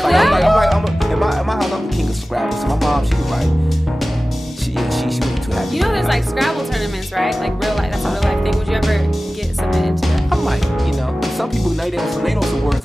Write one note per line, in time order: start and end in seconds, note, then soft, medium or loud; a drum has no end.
0.10 0.25 E2 medium
0.10 0.31 G#3 loud
0.10 0.32 D4 medium
0.10 0.32 E4 medium
0.10 0.32 C#5 loud
0.27 0.67 E1 medium
0.27 high tom medium
0.41 0.48 E4 soft
0.41 0.48 B4 soft
0.41 0.69 G#5 medium
0.41 mid tom medium
0.70 0.98 E2 medium
0.70 0.98 E5 medium
0.70 floor tom medium
0.87 floor tom medium
1.00 1.15 A1 medium
1.00 1.32 C#4 medium
1.00 1.32 E4 medium
1.00 1.32 G#4 loud
1.00 1.32 A4 loud
1.00 kick loud
1.00 closed hi-hat medium
1.17 1.43 C#2 medium
1.32 closed hi-hat medium
1.46 2.09 G#3 medium
1.46 2.08 C#4 medium
1.46 2.09 E4 medium
1.46 2.09 F#4 medium
1.61 snare loud
1.61 closed hi-hat medium
1.91 2.18 A1 medium
1.91 open hi-hat medium
2.21 closed hi-hat medium
2.36 2.67 G#3 loud
2.36 2.68 C#4 medium
2.36 2.68 E4 medium
2.36 2.68 G#4 loud
2.51 muted fretless electric bass stroke soft
2.51 closed hi-hat medium
2.66 2.93 A1 medium
2.81 3.02 G#3 medium
2.81 3.02 C#4 medium
2.81 3.02 E4 medium
2.81 3.02 B4 medium
2.81 snare loud
2.81 closed hi-hat medium
2.96 3.10 A1 medium
3.11 3.38 B1 medium
3.11 3.72 D#3 medium
3.11 3.72 B3 medium
3.11 3.72 C#4 medium
3.11 3.72 A#4 medium
3.11 kick loud
3.11 open hi-hat medium
3.27 snare soft
3.41 3.82 D#2 medium
3.41 closed hi-hat medium
3.72 closed hi-hat medium
3.87 4.00 B1 medium
3.87 4.49 D#3 medium
3.87 4.49 B3 medium
3.87 4.49 C#4 medium
3.87 4.49 D#4 medium
4.01 4.28 A#1 medium
4.01 snare loud
4.01 closed hi-hat medium
4.31 open hi-hat medium
4.47 muted fretless electric bass stroke soft
4.61 4.88 B1 medium
4.61 closed hi-hat medium
4.76 5.07 D#3 loud
4.76 5.08 B3 medium
4.76 5.08 C#4 medium
4.76 5.08 D#4 loud
4.76 snare soft
4.91 5.19 B2 medium
4.91 closed hi-hat medium
5.21 5.35 B1 medium
5.21 5.42 D#3 medium
5.21 5.43 B3 medium
5.21 5.43 C#4 medium
5.21 5.43 A#4 medium
5.21 snare loud
5.21 closed hi-hat medium
5.37 kick medium
5.51 5.65 F#2 medium
5.51 5.73 D#3 medium
5.51 5.73 B3 medium
5.51 5.73 C#4 medium
5.51 5.73 A#4 medium
5.51 open hi-hat medium
5.81 5.95 F#1 medium
5.81 6.12 E3 medium
5.81 6.12 A#3 medium
5.81 6.12 D#4 medium
5.81 6.13 G#4 loud
5.81 kick loud
5.81 closed hi-hat medium
5.96 6.23 A#1 medium
6.12 closed hi-hat medium
6.26 6.89 E3 medium
6.26 6.89 A#3 medium
6.26 6.89 D#4 medium
6.26 6.89 G#4 medium
6.41 snare loud
6.41 closed hi-hat medium
6.57 snare soft
6.72 6.99 F#1 medium
6.72 open hi-hat medium
7.02 closed hi-hat medium
7.16 7.48 E3 medium
7.16 7.48 A#3 loud
7.16 7.48 D#4 medium
7.16 7.48 F#4 loud
7.32 muted fretless electric bass stroke soft
7.32 closed hi-hat medium
7.47 7.74 F#1 medium
7.62 7.83 E3 medium
7.62 7.83 A#3 medium
7.62 7.83 D#4 medium
7.62 7.83 G#4 medium
7.62 snare loud
7.62 closed hi-hat medium
7.78 7.91 F#1 medium
7.78 kick medium
7.92 8.19 F#1 medium
7.92 8.13 E3 medium
7.92 8.13 A#3 medium
7.92 8.13 D#4 medium
7.92 8.13 F#4 medium
7.92 open hi-hat medium
8.22 8.63 E1 medium
8.22 8.53 F#3 medium
8.22 8.53 C#4 medium
8.22 8.53 D#4 medium
8.22 8.53 G#4 loud
8.22 kick loud
8.22 closed hi-hat medium
8.53 kick medium
8.53 closed hi-hat medium
8.67 8.81 E1 medium
8.67 9.29 F#3 medium
8.67 9.30 C#4 medium
8.67 9.30 D#4 medium
8.67 9.30 G#4 medium
8.82 9.09 D#2 medium
8.82 snare loud
8.82 closed hi-hat medium
9.13 open hi-hat medium
9.28 muted fretless electric bass stroke soft
9.42 9.69 E1 medium
9.42 closed hi-hat medium
9.58 9.89 F#3 loud
9.58 9.89 C#4 medium
9.58 9.89 D#4 medium
9.58 9.89 F#4 loud
9.73 10.00 E2 medium
9.73 closed hi-hat medium
10.02 10.16 D#2 medium
10.02 10.23 F#3 medium
10.02 10.23 C#4 medium
10.02 10.23 D#4 medium
10.02 10.23 F#4 medium
10.02 snare loud
10.02 closed hi-hat medium
10.18 10.31 C#2 medium
10.18 kick medium
10.32 10.46 B1 medium
10.32 10.53 F#3 medium
10.32 10.53 C#4 medium
10.32 10.53 D#4 medium
10.32 10.53 G#4 medium
10.32 open hi-hat medium
10.48 10.61 A#1 medium
10.48 snare soft
10.61 10.76 A1 medium
10.61 10.93 E3 medium
10.61 10.93 A3 medium
10.61 10.93 C#4 medium
10.61 10.93 G#4 loud
10.61 kick loud
10.61 closed hi-hat medium
10.78 11.05 C#2 medium
10.78 snare soft
10.93 closed hi-hat medium
11.06 11.69 E3 medium
11.06 11.69 A3 medium
11.06 11.69 C#4 medium
11.06 11.69 F#4 medium
11.22 snare loud
11.22 closed hi-hat medium
11.52 11.79 A1 medium
11.52 open hi-hat medium
11.82 closed hi-hat medium
11.97 12.28 E3 loud
11.97 12.28 A3 medium
11.97 12.28 C#4 medium
11.97 12.28 D#4 loud
11.97 snare soft
12.12 muted fretless electric bass stroke soft
12.12 closed hi-hat medium
12.28 12.54 A1 medium
12.42 12.62 E3 medium
12.42 12.62 A3 medium
12.42 12.63 C#4 medium
12.42 12.63 G#4 medium
12.42 snare loud
12.42 closed hi-hat medium
12.58 12.71 A1 medium
12.71 12.80 B1 medium
12.71 12.80 D#3 medium
12.71 12.80 B3 medium
12.71 12.80 C#4 medium
12.71 12.80 A#4 medium
12.71 kick medium
12.71 open hi-hat medium